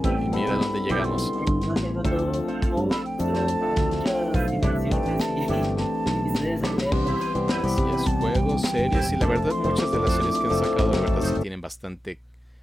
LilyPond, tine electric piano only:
\new Staff \with { instrumentName = "Tine electric piano" } { \time 4/4 \key c \major \tempo 4 = 105 <g b c' e' a'>8 <g b c' e' a'>4 <g b c' e' a'>4.~ <g b c' e' a'>16 r16 <f a c' d' a'>8~ | <f a c' d' a'>4~ <f a c' d' a'>16 r16 <f a c' d' a'>8. <f a c' d' a'>4. r16 | <e a c' d' g'>8 <e a c' d' e'>4 <e a c' d' g'>4.~ <e a c' d' g'>16 r8. | <e g b c' g'>8. <e g b c' g'>8 <e g b c' g'>4.~ <e g b c' g'>16 r4 |
<f a c' d' a'>8. <f a c' d' c''>8 <f a c' d' e'>4 <f a c' d' a'>8. <fis a c' dis' a'>4 | }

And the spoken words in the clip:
Y mira dónde llegamos. Y siendo todo un monstruo con muchas dimensiones y, historias alternas. Así es, juegos, series y la verdad muchas de las series que han sacado la verdad sí tienen bastante